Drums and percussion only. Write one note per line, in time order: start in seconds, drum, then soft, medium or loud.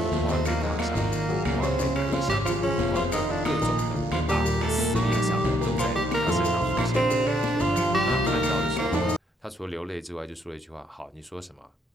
0.12 high conga medium
0.12 high timbale medium
0.12 short guiro medium
0.12 maracas soft
0.29 high conga medium
0.29 high timbale medium
0.29 short guiro medium
0.29 maracas medium
0.45 high conga soft
0.45 high timbale medium
0.45 long guiro medium
0.45 claves medium
0.45 maracas medium
0.63 high conga soft
0.63 maracas soft
0.79 high conga medium
0.79 high timbale medium
0.79 short guiro medium
0.79 claves medium
0.79 maracas soft
0.95 high conga soft
0.95 short guiro medium
0.95 maracas medium
1.12 high conga soft
1.12 high timbale medium
1.12 long guiro medium
1.12 maracas medium
1.29 high conga soft
1.29 maracas soft
1.45 high conga medium
1.45 high timbale medium
1.45 low timbale medium
1.45 short guiro medium
1.45 claves medium
1.45 maracas soft
1.62 high conga medium
1.62 short guiro medium
1.62 maracas medium
1.79 high conga soft
1.79 high timbale medium
1.79 long guiro medium
1.79 maracas medium
1.96 high conga soft
1.96 high timbale medium
1.96 claves medium
2.12 high conga medium
2.12 short guiro medium
2.12 maracas soft
2.28 high conga soft
2.28 high timbale medium
2.28 short guiro medium
2.28 maracas medium
2.45 high conga soft
2.45 low conga medium
2.45 high timbale medium
2.45 long guiro medium
2.45 claves medium
2.45 maracas medium
2.63 high conga soft
2.63 low conga medium
2.63 maracas soft
2.79 high conga medium
2.79 high timbale medium
2.79 low timbale medium
2.79 short guiro medium
2.79 maracas soft
2.95 high conga medium
2.95 high timbale medium
2.95 short guiro medium
2.95 maracas medium
3.12 high conga soft
3.12 high timbale medium
3.12 long guiro medium
3.12 claves medium
3.12 maracas medium
3.29 high conga soft
3.29 maracas soft
3.45 high conga medium
3.45 high timbale medium
3.45 short guiro medium
3.45 claves medium
3.45 maracas soft
3.62 high conga soft
3.62 short guiro medium
3.62 maracas medium
3.79 high conga soft
3.79 high timbale medium
3.79 long guiro medium
3.79 maracas medium
3.96 high conga soft
3.96 maracas soft
4.12 high conga medium
4.12 high timbale medium
4.12 low timbale medium
4.12 short guiro medium
4.12 claves medium
4.12 maracas soft
4.29 high conga medium
4.29 short guiro medium
4.29 maracas medium
4.45 high conga soft
4.45 high timbale medium
4.45 long guiro medium
4.45 maracas medium
4.61 high conga soft
4.61 high timbale medium
4.61 claves medium
4.61 maracas soft
4.78 high conga medium
4.78 short guiro medium
4.78 maracas soft
4.95 high conga soft
4.95 high timbale medium
4.95 short guiro medium
4.95 maracas medium
5.12 high conga soft
5.12 low conga medium
5.12 high timbale medium
5.12 long guiro medium
5.12 claves medium
5.12 maracas medium
5.29 high conga soft
5.29 low conga medium
5.29 maracas soft
5.45 high conga medium
5.45 high timbale medium
5.45 low timbale medium
5.45 short guiro medium
5.45 maracas soft
5.61 high timbale medium
5.61 short guiro medium
5.61 maracas medium
5.78 high conga soft
5.78 high timbale medium
5.78 claves medium
5.78 maracas medium
5.95 high conga soft
6.11 high conga medium
6.11 high timbale medium
6.11 short guiro medium
6.11 claves medium
6.11 maracas soft
6.27 high conga soft
6.27 short guiro medium
6.27 maracas medium
6.43 high conga soft
6.43 high timbale medium
6.43 long guiro medium
6.43 maracas medium
6.61 high conga soft
6.61 maracas soft
6.77 high conga medium
6.77 high timbale medium
6.77 low timbale medium
6.77 short guiro medium
6.77 claves medium
6.77 maracas soft
6.94 short guiro medium
6.94 maracas medium
7.10 high timbale medium
7.10 long guiro medium
7.10 maracas medium
7.27 high conga soft
7.27 high timbale medium
7.27 claves medium
7.27 maracas soft
7.43 high conga loud
7.43 short guiro medium
7.43 maracas soft
7.60 high conga soft
7.60 high timbale medium
7.60 short guiro medium
7.60 maracas medium
7.76 high conga soft
7.76 low conga medium
7.76 high timbale medium
7.76 claves medium
7.76 maracas medium
7.93 high conga soft
7.93 low conga medium
7.93 maracas soft
8.09 high conga medium
8.09 high timbale medium
8.09 low timbale medium
8.09 short guiro medium
8.09 maracas soft
8.26 high timbale medium
8.26 short guiro medium
8.26 maracas medium
8.43 high conga soft
8.43 high timbale medium
8.43 long guiro medium
8.43 claves medium
8.43 maracas medium
8.60 high conga soft
8.60 maracas soft
8.76 high conga medium
8.76 high timbale medium
8.76 short guiro medium
8.76 claves medium
8.76 maracas soft
8.93 high conga soft
8.93 high timbale medium
8.93 short guiro medium
8.93 maracas medium
9.09 high conga soft
9.09 maracas medium